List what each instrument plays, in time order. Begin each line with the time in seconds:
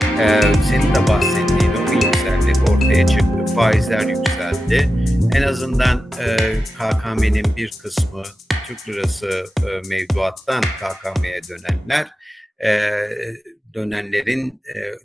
Already playing: string section F3 A#3 G4, synth texture C5
0.01 electric slide guitar D#4, finger snap, kick, closed hi-hat, shaker
0.15 djembe tone, shaker
0.27 djembe bass, shaker
0.42 analog synth bass G1, closed hi-hat, claves, shaker
0.54 handpan C3, kick, closed hi-hat, shaker
0.69 handpan A#3, shaker
0.80 electric slide guitar F4, shaker
0.94 analog synth bass G2, handpan F3, closed hi-hat, djembe tone, shaker
1.07 analog synth bass F1, string section D#3 G#3, handpan F3, kick, closed hi-hat, shaker
1.22 djembe bass, claves, shaker
1.34 handpan F3, shaker
1.48 analog synth bass F1, closed hi-hat, shaker
1.60 analog synth bass F1, kick, closed hi-hat, shaker
1.75 handpan A#3, djembe slap, djembe tone, shaker
1.87 handpan C4, djembe slap, shaker
2.01 closed hi-hat, djembe bass, claves, shaker
2.13 finger snap, kick, closed hi-hat, shaker
2.28 analog synth bass F1, djembe tone, shaker
2.40 analog synth bass C2, shaker
2.54 closed hi-hat, djembe tone, shaker
2.66 handpan G#3, kick, closed hi-hat, shaker
2.80 handpan C4, djembe slap, djembe tone, claves, shaker
2.93 analog synth bass F2, djembe bass, shaker
3.07 analog synth bass C2, handpan F3, closed hi-hat, djembe slap, djembe tone, shaker
3.20 analog synth bass A#1, handpan F3, kick, shaker
3.33 djembe bass
3.46 handpan F3, shaker
3.61 analog synth bass A#1, djembe tone, shaker
3.73 analog synth bass A#1, kick, shaker
3.87 handpan A#3, djembe slap
3.99 handpan C4, djembe slap, shaker
4.14 djembe tone, shaker
4.26 finger snap, kick, shaker
4.41 shaker
4.52 djembe tone, djembe bass, shaker
4.67 analog synth bass A#1, shaker
4.79 handpan C3, kick, shaker
4.93 handpan A#3
5.06 shaker
5.20 analog synth bass A#2, handpan F3, shaker
5.32 analog synth bass F1, kick, shaker
5.46 djembe bass
5.60 shaker
5.72 analog synth bass F1, djembe tone, shaker
5.85 analog synth bass F1, kick, shaker
6.12 djembe slap, shaker
6.26 djembe tone, djembe bass, shaker
6.38 finger snap, kick, shaker
6.53 analog synth bass F1, shaker
6.66 shaker
6.80 shaker
6.91 kick, shaker
7.06 djembe slap
7.17 analog synth bass C2, djembe tone, djembe bass, shaker
7.33 djembe slap, shaker
7.44 kick, shaker
7.72 shaker
7.86 shaker
7.98 kick, shaker
8.25 shaker
8.39 shaker
8.51 finger snap, kick, shaker
8.66 shaker
8.78 shaker
8.93 shaker
9.04 kick, shaker
9.31 shaker
9.46 shaker
9.57 kick, shaker
9.84 shaker
9.99 shaker
10.10 kick, shaker
10.37 shaker
10.51 shaker
10.63 finger snap, kick, shaker
10.78 shaker
10.90 shaker
11.04 shaker
11.16 kick, shaker
11.43 shaker
11.58 shaker
11.69 kick